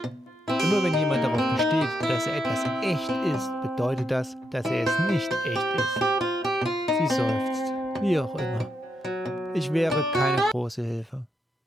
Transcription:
0.04 C3
0.48 C4 E4
0.59 G4
0.70 E3
0.93 D#4
1.14 A#3
1.35 G2 C4
1.59 D#4
1.81 G4
2.00 E3 E4
2.45 C4
2.65 C3
3.09 C4
3.34 G3
3.98 C3
4.65 G3 E4
4.86 C5
5.09 E4
5.31 F3 C5
5.55 G4
5.78 C5
5.96 A3
6.01 G4
6.21 F4
6.44 G4
6.61 C3
6.65 F4
6.88 D#4
7.10 C4
7.29 A3
7.95 F#2
8.38 F#3
8.60 F#3
9.04 F#3
9.25 C3
9.90 F#3 D4
10.15 F#4
10.37 A4

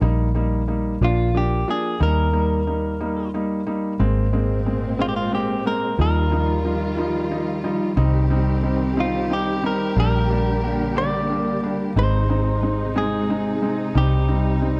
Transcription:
0.01 A#1 G3 A#3 D#4
0.35 G3 A#3 D#4
0.68 G3 A#3 D#4
1.01 A#1 F3 A#3 D4 F4
1.34 F3 A#3 D4 G4
1.68 F3 A#3 D4 G#4
2.00 D#2 G3 A#3 D#4 A#4
2.33 G3 A#3 D#4
2.67 G3 A#3 D#4
3.00 G3 A#3 D#4
3.34 G3 A#3 D#4
3.66 G3 A#3 D#4
3.99 G#1 A#2 G#3 A#3 C4
4.33 G#3 A#3 C4
4.66 G#3 A#3 C4
4.99 G#3 A#3 C4 F4
5.09 G4
5.16 F4
5.32 G#3 A#3 C4 G4
5.65 G#3 A#3 C4 A#4
5.98 D#2 D#3 F3 G3 D#4 F4 A#4
6.31 F3 G3 D#4
6.65 F3 G3 D#4
6.97 F3 G3 D#4
7.31 F3 G3 D#4
7.64 F3 G3 D#4
7.96 C2 D#3 G3 C4 D#4 G4
8.30 G3 C4 D#4
8.63 G3 C4 D#4
8.97 G3 C4 D#4 F4
9.30 G3 C4 D#4 G4
9.63 G3 C4 D#4 A#4
9.96 A#1 D3 G3 A#3 D4
10.00 A#4
10.30 G3 A#3 D4
10.63 G3 A#3 D4
10.96 G3 A#3 D4 D5
11.30 G3 A#3 D4
11.63 G3 A#3 D4
11.96 G#1 C3 G#3 C4 D#4 C5
12.29 G#3 C4 D#4
12.62 G#3 C4 D#4
12.95 G#3 C4 D#4 G#4
13.29 G#3 C4 D#4
13.62 G#3 C4 D#4
13.95 C2 G3 C4 D#4 G4
14.28 G3 C4 D#4
14.61 G3 C4 D#4

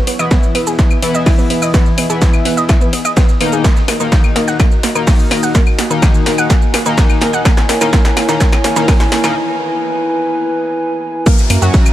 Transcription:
Already playing: E4 D#5 G#5
0.07 E2 B3, open hi-hat, ride
0.19 E2 E3 B3 E4 D#5, claves, shaker
0.31 B3, kick, snare, ride, shaker
0.43 shaker
0.55 E2 B3, open hi-hat, ride, claves
0.67 E2 G#4, snare, shaker
0.79 kick, snare, ride, shaker
0.91 claves, shaker
1.02 E2 E3 B3 E4, open hi-hat, ride
1.14 E2 D#5, shaker
1.26 E4, kick, snare, open hi-hat, claves, shaker
1.38 B3, shaker
1.50 E2 B3, open hi-hat, ride
1.62 E2 D#5, claves, shaker
1.74 B3, kick, snare, ride, shaker
1.86 shaker
1.98 E2 B3, open hi-hat, ride, claves
2.10 E2 E3 B3 E4 G#4, shaker
2.22 kick, snare, ride, shaker
2.34 claves, shaker
2.45 E2 B3, snare, open hi-hat, ride
2.57 E2 D#5, shaker
2.69 E4, kick, snare, ride, claves, shaker
2.81 B3, shaker
2.93 E2 B3, open hi-hat, ride
3.05 E2 D#5, ride, claves, shaker
3.16 B3, kick, snare, ride, shaker
3.29 snare, shaker
3.40 E2 D#3 A#3 B3 D#4, open hi-hat, ride, claves
3.53 E2 G#4, shaker
3.64 A#3 F#4 A#5, kick, snare, ride, shaker
3.76 snare, shaker
3.88 D#2 A#3, snare, open hi-hat, ride, claves
4.00 D#2 D#3 A#3 D#4 A#4, shaker
4.12 kick, snare, ride, shaker
4.24 claves, shaker
4.36 D#2 A#3, snare, open hi-hat, ride
4.48 D#2 F#5, snare, shaker
4.60 A#3, kick, snare, ride, claves, shaker
4.72 shaker
4.83 D#2 A#3, snare, open hi-hat, ride
4.95 D#2 D#3 A#3 D#4 A#4, claves, shaker
5.07 kick, snare, open hi-hat, shaker
5.19 shaker
5.31 D#2 A#3, snare, open hi-hat, ride, claves
5.43 D#2 F#5, shaker
5.55 A#3 G#5, kick, snare, ride, shaker
5.67 claves, shaker
5.79 D#2 A#3, snare, open hi-hat, ride
5.90 D#2 D#3 A#3 D#4 A#4, shaker
6.02 kick, snare, ride, claves, shaker
6.14 shaker
6.26 D#2 A#3, snare, open hi-hat, ride
6.38 D#2 F#5, claves, shaker
6.50 A#3, kick, snare, ride, shaker
6.62 shaker
6.74 D#2 A#3, snare, open hi-hat, ride, claves
6.86 D#2 D#3 A#3 D#4 A#4, ride, shaker
6.98 kick, snare, ride, shaker
7.10 snare, claves, shaker
7.21 D#2 A#3, snare, open hi-hat, ride
7.33 D#2 F#5, shaker
7.45 A#3 E4 C#5, kick, snare, ride, claves, shaker
7.57 snare, shaker
7.69 A#3, snare, open hi-hat, ride
7.81 D#3 A#3 D#4 A#4, snare, claves, shaker
7.93 A#3, kick, snare, ride, shaker
8.05 snare, shaker
8.17 C#2 A#3, snare, open hi-hat, ride, claves
8.29 D#3 A#3 D#4 A#4, snare, shaker
8.40 A#3, kick, snare, ride, shaker
8.52 snare, claves, shaker
8.64 C#2 A#3, snare, open hi-hat, ride
8.76 D#3 A#3 D#4 A#4, snare, shaker
8.88 A#3, kick, snare, open hi-hat, claves, shaker
9.00 snare, shaker
9.12 A#3, snare, open hi-hat, ride
9.24 C#2 D#3 A#3 D#4 A#4, snare, claves, shaker
9.36 B4
11.26 A#3 F#4 E5 A#5, kick, ride, downlifter, shaker
11.38 snare, shaker
11.50 F#2 A#3, open hi-hat, ride, claves
11.62 F#2 F#3 C#4 F#4, shaker
11.73 kick, snare, ride, shaker
11.86 claves, shaker

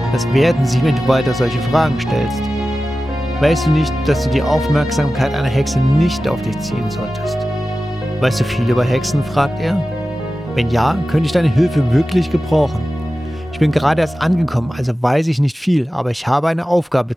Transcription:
Already playing: A#1 F2 C4 F4 C5 F5 G#5
0.03 A#1 A#3 F4 A#5
0.29 C4
0.55 F#4 F5
0.80 F5
1.05 A#3 C5
1.31 F5
1.56 C4
1.82 F2
2.07 C#2 C#4 G#4 G#5
2.34 G#2
2.58 F4
2.83 F5
3.09 C4 F4 C5
3.33 F5 F#5
3.59 C4 F5
3.86 G#2
4.12 C#2 A#3 A#4 D#5
4.38 C4
4.63 F4
4.88 F5
5.14 G#3 G#4 C5 F5
5.41 F5
5.66 C4 F4
5.92 G#2
6.18 G#1 G#2 F#3 D#4
6.45 D#3
6.71 F3 F4 G#4
6.97 D#5
7.22 D#3 F#4 D#5
7.49 D#5
7.75 D#4
8.02 D#3 C5
8.27 G#2 G#3 F4 C#5
8.54 D#4
8.80 F#3
9.08 D#5
9.35 F3 D#4 F#5
9.63 D#5
9.91 D#4 C5
10.19 D#3 G#4
10.46 D#2 D#3 F#4 A#4
10.74 A#2
11.02 F#4
11.29 F5
11.56 D#5
11.85 F5
12.13 D#4
12.41 A#2
12.69 D#2
12.97 D#4
13.24 F#4
13.51 F5
13.79 D#5
14.06 F5
14.33 D#4
14.60 A#2

